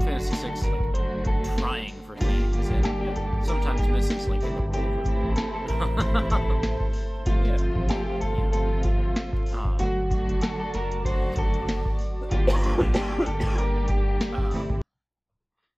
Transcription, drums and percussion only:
0.00 kick, closed hi-hat
0.31 snare, closed hi-hat
0.62 kick, snare, closed hi-hat
0.80 kick
0.95 closed hi-hat
1.25 kick, closed hi-hat
1.58 snare, closed hi-hat
1.88 open hi-hat
2.21 kick, closed hi-hat, crash, shaker
2.40 snare
2.52 closed hi-hat, shaker
2.70 kick
2.83 snare, closed hi-hat, high woodblock, shaker
3.16 closed hi-hat, shaker
3.33 kick
3.48 closed hi-hat, shaker
3.77 kick, closed hi-hat, shaker
4.10 snare, closed hi-hat, shaker
4.27 kick
4.41 open hi-hat, shaker
4.59 kick
4.73 closed hi-hat, shaker
5.05 kick, closed hi-hat, shaker
5.36 snare, closed hi-hat, high woodblock, shaker
5.68 closed hi-hat, shaker
5.99 kick, closed hi-hat, shaker
6.30 kick, closed hi-hat, shaker
6.63 snare, closed hi-hat, shaker
6.80 kick
6.93 open hi-hat, shaker
7.26 kick, closed hi-hat, shaker
7.45 snare
7.57 closed hi-hat, shaker
7.76 kick
7.89 snare, closed hi-hat, high woodblock, shaker
8.21 closed hi-hat, shaker
8.38 kick
8.53 closed hi-hat, shaker
8.83 kick, closed hi-hat, shaker
9.16 snare, closed hi-hat, shaker
9.33 kick
9.46 open hi-hat, shaker
9.65 kick
9.79 closed hi-hat, shaker
10.10 kick, closed hi-hat, shaker
10.29 closed hi-hat
10.41 snare, closed hi-hat, high woodblock, shaker
10.74 snare, closed hi-hat, shaker
10.91 closed hi-hat
11.05 kick, closed hi-hat, shaker
11.36 kick, closed hi-hat, shaker
11.54 closed hi-hat
11.68 snare, closed hi-hat, shaker
11.85 kick
11.99 open hi-hat, shaker
12.31 kick, closed hi-hat, shaker
12.50 snare
12.63 closed hi-hat, shaker
12.81 kick
12.94 snare, closed hi-hat, high woodblock, shaker
13.26 closed hi-hat, shaker
13.43 kick
13.58 closed hi-hat, shaker
13.88 kick, closed hi-hat, shaker
14.21 snare, closed hi-hat, shaker
14.38 kick
14.51 open hi-hat, shaker
14.70 kick

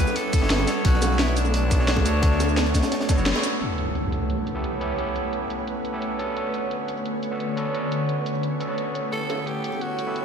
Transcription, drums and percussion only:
0.07 snare, high bongo, shaker
0.16 closed hi-hat
0.33 kick, closed hi-hat, open hi-hat, shaker
0.42 snare
0.50 snare, closed hi-hat
0.59 closed hi-hat, high bongo
0.67 snare, closed hi-hat, shaker
0.85 kick, closed hi-hat
0.94 snare
1.02 snare, closed hi-hat, high bongo, shaker
1.11 snare
1.19 snare, closed hi-hat
1.28 snare, closed hi-hat
1.37 closed hi-hat, shaker
1.45 high bongo, shaker
1.54 closed hi-hat
1.71 kick, snare, closed hi-hat, shaker
1.80 snare
1.88 snare, closed hi-hat
1.96 kick, high bongo
2.06 closed hi-hat, shaker
2.22 kick, closed hi-hat
2.31 snare
2.40 snare, closed hi-hat, high bongo, shaker
2.49 shaker
2.57 snare, closed hi-hat
2.66 snare, closed hi-hat
2.74 kick, snare, closed hi-hat, shaker
2.82 snare, closed hi-hat, high bongo, shaker
2.91 snare, closed hi-hat
3.00 snare, closed hi-hat
3.08 kick, snare, closed hi-hat, shaker
3.18 closed hi-hat, shaker
3.26 snare, closed hi-hat
3.35 snare, closed hi-hat, high bongo
3.43 closed hi-hat, shaker
3.61 closed hi-hat
3.78 closed hi-hat, shaker
3.95 closed hi-hat
4.12 closed hi-hat, shaker
4.21 shaker
4.30 closed hi-hat
4.47 closed hi-hat, shaker
4.64 closed hi-hat
4.81 closed hi-hat, shaker
4.98 closed hi-hat
5.16 closed hi-hat, shaker
5.33 closed hi-hat
5.50 closed hi-hat, shaker
5.59 shaker
5.67 closed hi-hat
5.85 closed hi-hat, shaker
6.02 closed hi-hat
6.19 closed hi-hat, shaker
6.37 closed hi-hat
6.54 closed hi-hat, shaker
6.71 closed hi-hat
6.88 closed hi-hat, shaker
6.97 shaker
7.05 closed hi-hat
7.23 closed hi-hat, shaker
7.40 closed hi-hat
7.57 closed hi-hat, shaker
7.75 closed hi-hat
7.92 closed hi-hat, shaker
8.09 closed hi-hat
8.26 closed hi-hat, shaker
8.35 shaker
8.43 closed hi-hat
8.61 closed hi-hat, shaker
8.78 closed hi-hat
8.95 closed hi-hat, shaker
9.12 closed hi-hat
9.30 closed hi-hat, high bongo, shaker
9.47 closed hi-hat
9.64 closed hi-hat, shaker
9.72 high bongo, shaker
9.81 closed hi-hat
9.99 closed hi-hat, shaker
10.16 closed hi-hat

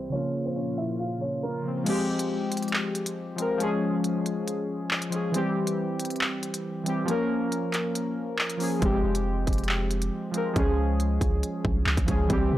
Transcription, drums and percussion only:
1.86 closed hi-hat, crash
2.19 closed hi-hat
2.52 closed hi-hat
2.57 closed hi-hat
2.63 closed hi-hat
2.68 closed hi-hat
2.73 clap
2.95 closed hi-hat
3.06 closed hi-hat
3.38 closed hi-hat
3.60 closed hi-hat
4.04 closed hi-hat
4.26 closed hi-hat
4.48 closed hi-hat
4.91 clap
5.02 closed hi-hat
5.12 closed hi-hat
5.34 closed hi-hat
5.67 closed hi-hat
6.00 closed hi-hat
6.05 closed hi-hat
6.10 closed hi-hat
6.16 closed hi-hat
6.21 clap
6.43 closed hi-hat
6.54 closed hi-hat
6.86 closed hi-hat
7.08 closed hi-hat
7.52 closed hi-hat
7.73 clap, closed hi-hat
7.95 closed hi-hat
8.39 clap
8.50 closed hi-hat
8.60 open hi-hat
8.82 kick, closed hi-hat
9.15 closed hi-hat
9.47 kick, closed hi-hat
9.53 closed hi-hat
9.58 closed hi-hat
9.64 closed hi-hat
9.69 clap
9.91 closed hi-hat
10.02 closed hi-hat
10.34 closed hi-hat
10.56 kick, closed hi-hat
11.00 closed hi-hat
11.21 kick, closed hi-hat
11.43 closed hi-hat
11.65 kick
11.86 clap
11.97 kick, closed hi-hat
12.08 kick, closed hi-hat
12.30 kick, closed hi-hat

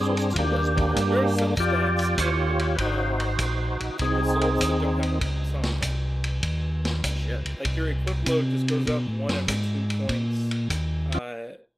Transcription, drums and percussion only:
0.17 ride
0.36 kick, ride
0.77 kick, ride
0.96 kick, hi-hat pedal, ride
1.38 ride
1.57 kick, ride
1.99 ride
2.18 kick, hi-hat pedal, ride
2.59 ride
2.78 kick, ride
3.20 ride
3.39 kick, hi-hat pedal, ride
3.80 ride
3.99 kick, ride
4.41 ride
4.60 kick, hi-hat pedal, ride
5.03 ride
5.21 kick, ride
5.63 snare, ride
5.82 kick, hi-hat pedal, ride
6.24 ride
6.43 kick, ride
6.85 snare, ride
7.04 kick, hi-hat pedal, ride
7.46 ride
7.65 kick, ride
8.07 ride
8.26 kick, hi-hat pedal, ride
8.68 ride
8.87 kick, ride
9.29 snare, ride
9.48 kick, hi-hat pedal, ride
9.90 ride
10.09 kick, ride
10.51 ride
10.70 kick, hi-hat pedal, ride
11.12 ride

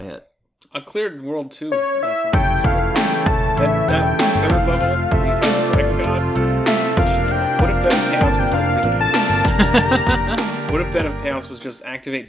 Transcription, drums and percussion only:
2.33 kick, closed hi-hat
2.64 kick, closed hi-hat
2.96 snare, closed hi-hat
3.26 kick, closed hi-hat
3.57 closed hi-hat
3.88 closed hi-hat
4.19 snare, closed hi-hat
4.50 kick, open hi-hat
4.65 closed hi-hat
4.80 closed hi-hat
5.11 kick, closed hi-hat
5.42 snare, closed hi-hat
5.73 kick, closed hi-hat
6.04 closed hi-hat
6.36 closed hi-hat
6.66 snare, closed hi-hat
6.97 kick, open hi-hat
7.13 closed hi-hat
7.28 closed hi-hat
7.59 kick, closed hi-hat
7.90 snare, closed hi-hat
8.21 kick, closed hi-hat
8.52 closed hi-hat
8.83 closed hi-hat
9.14 snare, closed hi-hat
9.45 kick, open hi-hat
9.60 closed hi-hat
9.76 closed hi-hat
9.91 closed hi-hat
10.07 kick, closed hi-hat
10.38 snare, closed hi-hat
10.69 kick, closed hi-hat
11.00 kick, closed hi-hat
11.31 closed hi-hat
11.62 snare, closed hi-hat
11.93 kick, closed hi-hat
12.08 closed hi-hat

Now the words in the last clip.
it. I cleared World Two last night. It was good. That that third level where you fight the Dragon God, it's the easiest shit in the world. What if Bed of Chaos was like really easy? What if Bed of Chaos was just activate